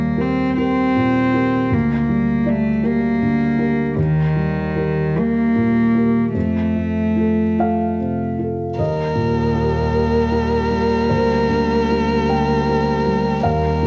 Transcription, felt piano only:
0.00 1.68 D#2 soft
0.00 0.42 G3 soft
0.17 0.53 G4 soft
0.17 0.53 A#4 soft
0.58 0.93 G4 soft
0.58 0.93 A#4 soft
0.96 1.57 A#2 soft
1.34 1.68 G4 soft
1.34 1.68 A#4 soft
1.71 3.92 D2 soft
2.08 2.69 G3 soft
2.46 2.80 G4 soft
2.46 2.80 D5 soft
2.83 3.17 G4 soft
2.83 3.18 A#4 soft
3.22 3.82 D3 soft
3.58 3.93 G4 soft
3.58 3.93 A#4 soft
3.97 6.31 D#2 soft
4.36 5.00 G3 soft
4.76 5.12 G4 soft
4.76 5.12 A#4 soft
5.16 5.52 G4 soft
5.16 5.52 A#4 soft
5.56 6.19 A#2 soft
5.95 6.31 G4 soft
5.95 6.31 A#4 soft
6.34 8.75 F2 soft
6.76 7.43 A3 soft
7.16 7.55 F4 soft
7.16 7.55 A4 soft
7.59 7.96 F4 soft
7.59 7.96 A4 soft
7.59 8.75 F5 medium
7.99 8.63 C3 soft
8.39 8.74 F4 soft
8.39 8.75 A4 soft
8.78 11.05 D#2 soft
8.78 11.05 D#5 medium
9.15 9.77 A#2 soft
9.54 10.16 G4 soft
9.93 10.55 A#4 soft
10.32 10.94 G4 soft
10.71 11.10 G3 soft
11.09 13.40 D2 soft
11.09 12.26 C5 medium
11.49 12.14 D3 soft
11.91 12.54 G4 soft
12.30 12.91 A#4 soft
12.30 13.40 G5 medium
12.69 13.29 G4 soft
13.06 13.44 G3 soft
13.43 13.87 D#2 soft
13.43 13.87 F5 medium
13.83 13.87 A#2 soft

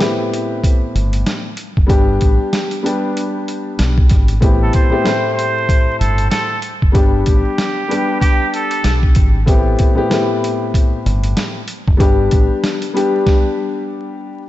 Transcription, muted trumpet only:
4.63 4.74 A4 medium
4.75 5.33 C5 medium
5.34 5.95 C5 medium
5.99 6.28 A4 medium
6.30 6.59 A4 medium
7.25 8.16 G4 medium
8.20 8.49 G4 loud
8.55 9.01 A4 medium

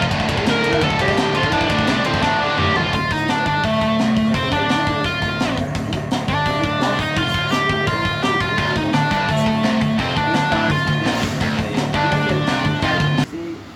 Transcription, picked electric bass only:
0.11 0.38 D1 loud
0.47 0.60 D1 loud
0.65 0.78 D1 medium
0.82 0.95 D1 loud
0.99 1.13 C2 medium
1.18 1.44 D1 medium
1.52 1.65 D1 loud
1.70 1.83 D1 loud
1.88 2.01 C2 loud
2.06 2.19 D1 medium
2.23 2.36 A1 medium
2.41 2.54 D1 medium
2.59 2.72 D1 loud
2.77 2.89 D1 medium
2.93 3.09 D1 medium
3.11 3.27 D1 medium
3.29 3.45 D1 medium
3.46 3.62 G1 medium
3.64 3.80 D1 medium
3.82 3.98 D1 medium
4.00 4.16 C2 medium
4.17 4.33 D1 medium
4.34 4.50 F1 medium
4.52 4.68 D1 medium
4.70 4.86 D1 medium
4.87 5.03 D1 medium
5.05 5.21 D1 medium
5.22 5.39 D1 medium
5.40 5.57 A#1 medium
5.58 5.74 D1 medium
5.75 5.92 D1 medium
5.93 6.09 D1 medium
6.11 6.27 D1 medium
6.28 6.45 G1 medium
6.46 6.62 D1 medium
6.64 6.80 D1 medium
6.81 6.97 C2 medium
6.99 7.15 D1 medium
7.17 7.33 F1 medium
7.34 7.51 D1 medium
7.52 7.68 D1 medium
7.69 7.86 D1 medium
7.87 8.04 A#1 medium
8.05 8.38 D1 medium
8.41 8.57 E1 medium
8.58 8.74 D1 medium
8.76 8.92 D1 medium
8.93 9.09 D1 medium
9.11 9.28 G1 medium
9.29 9.45 D1 medium
9.46 9.62 D1 medium
9.63 9.80 C2 medium
9.82 9.98 D1 medium
9.99 10.16 F1 medium
10.17 10.33 D1 medium
10.35 10.51 D1 medium
10.52 10.69 D1 medium
10.70 10.86 D1 medium
10.88 11.04 D1 medium
11.05 11.21 A#1 medium
11.23 11.40 D1 medium
11.41 11.58 D1 medium
11.59 11.75 D1 medium
11.76 11.93 D1 medium
11.94 12.10 G1 medium
12.12 12.28 D1 medium
12.30 12.46 D1 medium
12.48 12.64 C2 medium
12.65 12.81 D1 medium
12.82 12.99 F1 medium
13.00 13.16 D1 medium
13.19 13.24 D1 medium

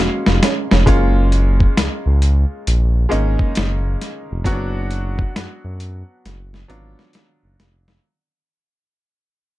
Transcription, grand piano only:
0.00 0.86 G#3 medium
0.00 0.87 A#3 medium
0.00 0.87 C#4 medium
0.00 0.88 F5 medium
0.86 2.38 G#3 medium
0.86 2.39 A#3 medium
0.86 2.39 C#4 medium
0.86 2.40 F4 medium
3.09 4.27 G#3 medium
3.09 4.27 A#3 medium
3.09 4.28 C#4 medium
3.09 4.28 D#4 medium
4.44 5.97 F#3 medium
4.44 5.97 B3 medium
4.44 4.53 C#4 medium
4.44 5.98 F#4 medium
4.52 6.01 D4 medium
6.68 7.86 F#3 medium
6.68 7.86 B3 medium
6.68 7.86 D4 medium
6.68 7.87 F4 medium

